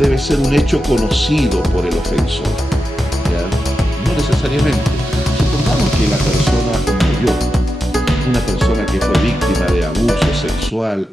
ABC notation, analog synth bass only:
X:1
M:4/4
L:1/16
Q:1/4=112
K:Bdor
V:1 name="Analog synth bass" clef=bass
E,,, z E,,, E,,, E,,, z E,,, E,,, B,,, z B,,, B,,, E,,, z E,,, E,,, | C,, z G,,, C,, C,, z C,, C,, C,, z C,, C,, G,,, z G,,, G,,, | C,, z C,, C,, C,, z C,, C,, G,,, z G,,, G,,, G,,, z G,,, G,,, | B,,, z F,,, B,,, B,,, z B,,, B,,, B,,, z B,,, B,,, F,,, z F,,, F,,, |
B,,, z B,,, B,,, B,,, z B,,, B,,, F,,, z F,,, F,,, F,,, z F,,, F,,, |]